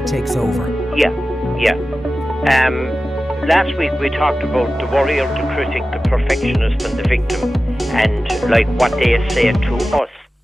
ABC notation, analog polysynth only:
X:1
M:4/4
L:1/16
Q:1/4=120
K:Bdor
V:1 name="Analog polysynth" clef=bass
z3 [B,,F,B,] z6 z [B,,F,B,] z4 | z3 [D,A,D] z12 | z3 [D,A,D] z6 [D,A,D] [D,A,D] z4 | z3 [B,,F,B,] z12 |
z3 [B,,F,B,] z6 z [B,,F,B,] z4 |]